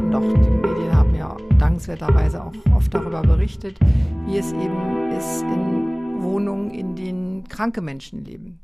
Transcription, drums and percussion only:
0.23 shaker medium
0.35 kick loud
0.35 shaker medium
0.52 shaker soft
0.64 cross-stick medium
0.80 shaker medium
0.93 kick loud
0.93 shaker medium
1.09 shaker soft
1.38 shaker medium
1.51 kick loud
1.51 shaker soft
1.67 shaker soft
1.96 shaker medium
2.08 kick loud
2.08 cross-stick medium
2.08 shaker medium
2.25 shaker soft
2.54 shaker medium
2.66 kick loud
2.66 shaker medium
2.82 shaker soft
2.95 cross-stick medium
3.11 shaker medium
3.24 kick medium
3.24 shaker soft
3.40 shaker soft
3.69 shaker medium
3.81 kick medium
3.81 floor tom medium

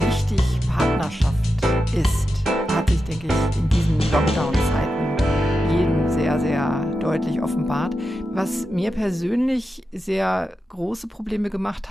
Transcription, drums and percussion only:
0.19 closed hi-hat soft
0.38 kick loud
0.38 cross-stick loud
0.38 closed hi-hat medium
0.61 closed hi-hat soft
0.80 closed hi-hat medium
0.80 high conga medium
0.80 low conga medium
1.02 closed hi-hat soft
1.02 high conga soft
1.20 kick loud
1.20 closed hi-hat medium
1.20 low conga medium
1.44 closed hi-hat medium
1.62 closed hi-hat medium
1.87 closed hi-hat soft
2.05 kick loud
2.05 cross-stick loud
2.05 closed hi-hat medium
2.05 high conga soft
2.28 closed hi-hat soft
2.46 closed hi-hat medium
2.46 high conga soft
2.69 closed hi-hat medium
2.69 high conga medium
2.88 kick loud
2.88 closed hi-hat medium
2.88 high conga soft
2.88 low conga medium
3.11 closed hi-hat soft
3.29 closed hi-hat medium
3.29 low conga medium
3.52 closed hi-hat soft
3.71 kick loud
3.71 snare medium
4.00 snare medium
4.13 high conga medium
4.13 low conga medium
4.27 snare loud
4.35 high conga soft
4.54 kick loud
4.54 snare medium
4.54 low conga medium
5.19 kick medium
5.19 crash medium
5.19 low conga medium

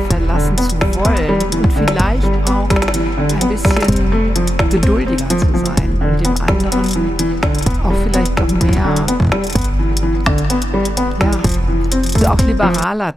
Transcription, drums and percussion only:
0.10 kick loud
0.10 closed hi-hat medium
0.58 closed hi-hat medium
0.69 closed hi-hat medium
0.81 kick loud
0.81 snare loud
0.93 closed hi-hat soft
1.05 kick loud
1.05 closed hi-hat medium
1.17 closed hi-hat soft
1.40 closed hi-hat soft
1.52 closed hi-hat medium
1.64 kick loud
1.88 snare loud
1.88 closed hi-hat medium
1.99 kick loud
1.99 closed hi-hat medium
2.47 closed hi-hat medium
2.70 kick loud
2.70 snare medium
2.70 closed hi-hat soft
2.76 snare medium
2.82 snare medium
2.82 closed hi-hat soft
2.88 snare loud
2.94 closed hi-hat medium
3.29 closed hi-hat soft
3.41 closed hi-hat medium
3.65 kick loud
3.65 snare medium
3.71 snare medium
3.76 snare medium
3.76 closed hi-hat soft
3.80 snare medium
3.80 closed hi-hat soft
3.84 closed hi-hat soft
3.88 kick loud
3.88 closed hi-hat medium
3.92 closed hi-hat soft
3.96 closed hi-hat soft
4.36 closed hi-hat medium
4.47 closed hi-hat soft
4.59 kick loud
4.59 snare loud
4.71 closed hi-hat soft
4.83 kick loud
4.83 closed hi-hat medium
5.18 closed hi-hat soft
5.30 closed hi-hat medium
5.42 kick loud
5.66 closed hi-hat soft
5.77 kick loud
5.77 closed hi-hat medium
6.25 closed hi-hat medium
6.36 closed hi-hat soft
6.48 kick loud
6.48 snare loud
6.60 closed hi-hat soft
6.72 closed hi-hat medium
6.84 closed hi-hat soft
6.86 closed hi-hat soft
6.88 closed hi-hat soft
6.91 closed hi-hat soft
6.93 closed hi-hat soft
7.19 closed hi-hat medium
7.43 kick loud
7.43 snare loud
7.55 closed hi-hat soft
7.59 closed hi-hat soft
7.62 kick loud
7.62 closed hi-hat soft
7.66 closed hi-hat medium
7.70 closed hi-hat soft
7.74 closed hi-hat soft
8.14 closed hi-hat medium
8.25 closed hi-hat soft
8.37 kick loud
8.37 snare loud
8.49 closed hi-hat soft
8.61 kick loud
8.61 closed hi-hat medium
8.69 kick medium
8.73 kick medium
8.73 closed hi-hat soft
8.96 closed hi-hat soft
9.08 closed hi-hat medium
9.20 kick loud
9.22 kick medium
9.25 kick medium
9.27 kick medium
9.29 kick soft
9.29 snare loud
9.44 closed hi-hat soft
9.47 closed hi-hat soft
9.50 closed hi-hat soft
9.53 kick loud
9.53 closed hi-hat soft
9.56 closed hi-hat medium
9.58 closed hi-hat soft
9.61 closed hi-hat soft
9.64 closed hi-hat soft
9.97 closed hi-hat medium
10.26 kick loud
10.26 snare loud
10.38 closed hi-hat soft
10.50 closed hi-hat medium
10.62 closed hi-hat soft
10.85 closed hi-hat soft
10.97 closed hi-hat medium
11.21 kick loud
11.21 snare loud
11.33 closed hi-hat soft
11.44 kick loud
11.44 closed hi-hat medium
11.47 closed hi-hat medium
11.49 closed hi-hat soft
11.52 closed hi-hat soft
11.54 closed hi-hat soft
11.92 closed hi-hat medium
12.03 closed hi-hat soft
12.06 closed hi-hat soft
12.09 closed hi-hat soft
12.12 kick loud
12.12 closed hi-hat soft
12.15 closed hi-hat soft
12.18 kick medium
12.18 closed hi-hat soft
12.21 closed hi-hat soft
12.24 kick medium
12.24 closed hi-hat soft
12.27 closed hi-hat soft
12.33 kick medium
12.39 kick loud
12.39 closed hi-hat medium
12.74 closed hi-hat soft
12.78 closed hi-hat soft

